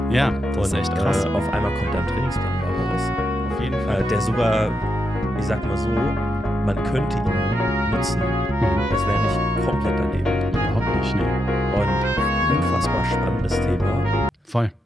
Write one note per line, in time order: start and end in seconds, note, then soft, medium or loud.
0.00 0.25 C#2 medium
0.00 0.51 C#3 medium
0.00 0.14 G#3 medium
0.00 0.13 C#4 medium
0.00 0.14 F4 medium
0.00 0.14 G#4 medium
0.22 0.34 G#3 medium
0.22 0.34 C#4 medium
0.22 0.34 F4 medium
0.22 0.34 A#4 medium
0.31 0.66 C#2 medium
0.43 0.63 G#3 medium
0.43 0.63 C#4 medium
0.43 0.64 F4 medium
0.43 0.63 A#4 medium
0.71 1.06 E2 loud
0.71 1.33 E3 soft
0.71 0.96 G#3 medium
0.71 0.96 B3 medium
0.71 1.04 B3 medium
0.71 0.96 E4 soft
0.71 1.02 F#4 medium
0.71 0.96 G#4 medium
1.04 1.17 G#3 medium
1.04 1.50 B3 medium
1.04 1.17 B3 medium
1.04 1.50 E4 medium
1.04 1.17 E4 medium
1.04 1.38 G#4 medium
1.04 1.17 A#4 medium
1.13 1.48 D#2 medium
1.25 1.45 G#3 medium
1.25 1.46 B3 medium
1.25 1.46 E4 medium
1.25 1.46 B4 medium
1.37 1.91 F4 medium
1.37 1.66 A#4 medium
1.53 1.96 C#2 medium
1.53 2.16 C#3 medium
1.53 1.78 B3 medium
1.53 1.79 C#4 medium
1.53 1.79 F4 medium
1.53 1.79 G#4 medium
1.65 1.86 B4 medium
1.84 1.98 B3 medium
1.84 1.99 C#4 medium
1.84 1.99 F4 medium
1.84 1.99 G#4 medium
1.84 1.93 C#5 medium
1.91 2.30 F1 medium
1.91 2.32 F4 medium
1.91 2.26 A#4 loud
2.06 2.27 B3 medium
2.06 2.27 C#4 medium
2.06 2.27 F4 medium
2.06 2.27 B4 medium
2.25 2.59 C#4 medium
2.25 2.60 G#4 medium
2.36 2.71 F#1 loud
2.36 2.60 A#3 medium
2.36 2.61 C#4 medium
2.36 2.61 F#4 medium
2.36 2.61 A#4 medium
2.59 3.80 A#3 medium
2.59 3.80 C#4 medium
2.59 3.83 F#4 medium
2.68 2.80 A#3 medium
2.68 2.81 C#4 medium
2.68 2.81 F#4 medium
2.68 2.81 G#4 medium
2.77 3.12 A#1 medium
2.90 3.10 A#3 medium
2.90 3.10 C#4 medium
2.90 3.10 F#4 medium
2.90 3.10 A#4 medium
3.17 3.53 C#2 medium
3.17 3.42 A#3 medium
3.17 3.42 C#4 medium
3.17 3.42 F#4 medium
3.17 3.42 A#4 medium
3.50 3.62 A#3 medium
3.50 3.62 C#4 medium
3.50 3.62 F#4 medium
3.50 3.62 G#4 medium
3.59 3.94 C#2 medium
3.72 3.92 A#3 medium
3.72 3.92 C#4 medium
3.72 3.92 F#4 medium
3.72 3.92 C#5 loud
3.98 4.34 B1 loud
3.98 4.62 B2 medium
3.98 4.31 B3 medium
3.98 4.25 B3 medium
3.98 4.32 D#4 medium
3.98 4.25 D#4 medium
3.98 4.29 F#4 medium
3.98 4.25 F#4 medium
3.98 4.25 B4 medium
4.31 4.78 B3 medium
4.31 4.45 B3 medium
4.31 4.64 D#4 medium
4.31 4.45 D#4 medium
4.31 4.45 F#4 medium
4.31 4.65 G#4 medium
4.31 4.45 B4 medium
4.41 4.76 A#1 medium
4.53 4.73 B3 medium
4.53 4.74 D#4 medium
4.53 4.74 F#4 medium
4.53 4.74 B4 medium
4.64 5.44 D#4 medium
4.64 5.20 F#4 medium
4.64 5.06 A#4 medium
4.81 5.16 G#1 medium
4.81 5.44 G#2 medium
4.81 5.06 C4 medium
4.81 5.07 D#4 medium
4.81 5.07 F#4 medium
4.81 5.07 G#4 medium
5.05 5.22 G#4 medium
5.15 5.26 C4 medium
5.15 5.27 D#4 medium
5.15 5.27 F#4 medium
5.15 5.27 A#4 medium
5.21 5.57 C2 medium
5.21 5.47 F#4 medium
5.35 5.55 C4 medium
5.35 5.55 D#4 medium
5.35 5.55 F#4 medium
5.35 5.56 G#4 medium
5.47 6.83 G#3 medium
5.47 6.83 C#4 medium
5.47 6.86 F4 medium
5.63 5.98 C#2 loud
5.63 6.26 C#3 soft
5.63 5.88 G#3 medium
5.63 5.88 C#4 medium
5.63 5.88 F4 medium
5.63 5.88 G#4 medium
5.97 6.08 G#3 medium
5.97 6.08 C#4 medium
5.97 6.08 F4 medium
5.97 6.08 G#4 medium
6.04 6.39 F#1 medium
6.17 6.37 G#3 medium
6.17 6.37 C#4 medium
6.17 6.37 F4 medium
6.17 6.37 G#4 medium
6.44 6.80 G#1 medium
6.44 6.69 G#3 medium
6.44 6.69 C#4 medium
6.44 6.69 F4 medium
6.44 6.69 G#4 medium
6.76 6.89 G#3 medium
6.76 6.89 C#4 medium
6.76 6.89 F4 medium
6.76 6.90 G#4 medium
6.85 7.21 A#1 medium
6.85 7.09 F5 medium
6.98 7.18 G#3 medium
6.98 7.19 C#4 medium
6.98 7.18 F4 medium
6.98 7.19 G#4 medium
7.10 7.25 G#5 medium
7.25 7.52 F#1 loud
7.25 7.51 C#4 medium
7.25 7.53 C#4 medium
7.25 7.51 F4 medium
7.25 7.52 F4 medium
7.25 7.51 F#4 medium
7.25 7.51 G#4 medium
7.25 7.51 A#4 medium
7.52 7.65 A#1 medium
7.52 8.09 C#4 medium
7.52 8.08 F4 medium
7.52 7.94 A#4 loud
7.59 7.80 C#4 medium
7.59 7.80 F4 medium
7.59 7.80 F#4 medium
7.59 7.80 G#4 medium
7.59 7.80 C#5 medium
7.67 7.89 C#2 medium
7.92 8.06 B1 medium
7.92 8.08 C#4 medium
7.92 8.08 F4 medium
7.92 8.08 F#4 medium
7.92 8.08 G#4 medium
7.92 8.08 C#5 medium
8.08 8.43 A#1 medium
8.08 8.87 C#4 medium
8.08 8.87 F4 medium
8.08 8.47 G#4 medium
8.21 8.46 C#4 medium
8.21 8.46 F4 medium
8.21 8.46 F#4 medium
8.21 8.47 G#4 medium
8.21 8.46 C#5 medium
8.49 8.84 C#2 medium
8.49 8.75 A#4 loud
8.62 8.82 C#4 medium
8.62 8.83 F4 medium
8.62 8.82 F#4 medium
8.62 8.82 G#4 medium
8.62 8.83 C#5 medium
8.76 8.91 B4 loud
8.90 9.12 F#1 loud
8.90 9.15 C#4 medium
8.90 9.15 D#4 medium
8.90 9.15 F4 medium
8.90 9.69 F4 medium
8.90 9.15 F#4 medium
8.90 9.15 A#4 medium
8.90 9.58 A#4 medium
8.90 9.32 C#5 loud
9.15 9.29 G#1 medium
9.23 9.43 C#4 medium
9.23 9.43 D#4 medium
9.23 9.43 F4 medium
9.23 9.43 F#4 medium
9.23 9.43 C#5 medium
9.31 9.66 A#1 loud
9.31 9.55 C#5 loud
9.56 9.71 C#4 medium
9.56 10.35 C#4 medium
9.56 9.71 D#4 medium
9.56 10.35 D#4 medium
9.56 9.72 F4 medium
9.56 9.72 F#4 medium
9.56 9.72 A#4 medium
9.56 9.99 A#4 medium
9.72 10.07 C#2 loud
9.84 10.10 C#4 medium
9.84 10.10 D#4 medium
9.84 10.10 F4 medium
9.84 10.10 F#4 medium
9.84 10.10 A#4 medium
10.13 10.48 F#1 medium
10.25 10.45 C#4 loud
10.25 10.46 D#4 medium
10.25 10.46 F4 medium
10.25 10.46 F#4 medium
10.25 10.46 A#4 loud
10.53 10.75 G#1 loud
10.53 11.15 G#2 medium
10.53 10.78 C4 medium
10.53 11.32 C4 medium
10.53 10.77 D#4 medium
10.53 10.78 F4 medium
10.53 10.78 F#4 medium
10.53 10.78 G#4 medium
10.53 10.65 G#4 medium
10.53 10.79 A#4 medium
10.78 10.92 A#1 medium
10.78 11.35 D#4 medium
10.78 11.56 F#4 medium
10.78 11.17 A#4 medium
10.86 11.07 C4 medium
10.86 11.07 F4 medium
10.86 11.06 F#4 medium
10.86 11.07 G#4 medium
10.86 11.07 A#4 medium
10.94 11.16 C2 medium
11.19 11.35 A#1 medium
11.19 11.35 C4 medium
11.19 11.35 F4 medium
11.19 11.35 F#4 medium
11.19 11.35 G#4 medium
11.19 11.36 G#4 medium
11.19 11.35 A#4 medium
11.35 11.70 C2 medium
11.35 12.13 C4 medium
11.35 12.13 D#4 medium
11.35 11.74 G#4 medium
11.47 11.73 C4 medium
11.47 11.73 F4 medium
11.47 11.73 F#4 medium
11.47 11.73 G#4 medium
11.47 11.73 A#4 medium
11.77 12.11 C2 loud
11.77 12.02 A#4 loud
11.87 12.08 C4 medium
11.87 12.08 F4 medium
11.87 12.08 F#4 medium
11.87 12.08 G#4 medium
11.87 12.08 C5 medium
12.03 12.18 C5 loud
12.16 12.39 C#2 loud
12.16 12.78 C#3 medium
12.16 12.41 B3 medium
12.16 12.41 C#4 medium
12.16 12.41 D#4 medium
12.16 12.41 F4 medium
12.16 12.83 F4 medium
12.16 12.95 G#4 medium
12.16 12.41 A#4 medium
12.16 12.58 C#5 loud
12.42 12.55 D#2 medium
12.50 12.70 B3 medium
12.50 12.70 C#4 medium
12.50 12.70 D#4 medium
12.50 12.70 F4 medium
12.50 12.70 A#4 medium
12.57 12.79 F2 medium
12.57 12.82 C#5 loud
12.82 12.96 A#1 loud
12.82 12.98 B3 medium
12.82 12.98 C#4 medium
12.82 12.99 D#4 medium
12.82 13.61 D#4 medium
12.82 12.98 F4 medium
12.82 13.61 F4 medium
12.82 12.98 G#4 medium
12.82 13.24 A#4 medium
12.98 13.33 B1 loud
13.11 13.36 B3 medium
13.11 13.36 C#4 medium
13.11 13.36 D#4 medium
13.11 13.36 F4 medium
13.11 13.36 A#4 medium
13.39 13.74 F1 loud
13.51 13.71 B3 medium
13.51 13.71 C#4 medium
13.51 13.72 D#4 medium
13.51 13.71 F4 medium
13.51 13.72 A#4 loud
13.79 14.05 F#1 loud
13.79 14.04 A#3 medium
13.79 14.04 C#4 medium
13.79 14.05 C#4 medium
13.79 14.04 F4 medium
13.79 14.04 F#4 medium
13.79 14.04 G#4 medium
14.04 14.18 G#1 medium
14.04 14.29 C#4 medium
14.04 14.29 F4 medium
14.04 14.29 A#4 medium
14.12 14.29 A#3 medium
14.12 14.29 C#4 medium
14.12 14.29 F4 medium
14.12 14.29 F#4 medium
14.12 14.29 G#4 medium
14.21 14.29 C#2 medium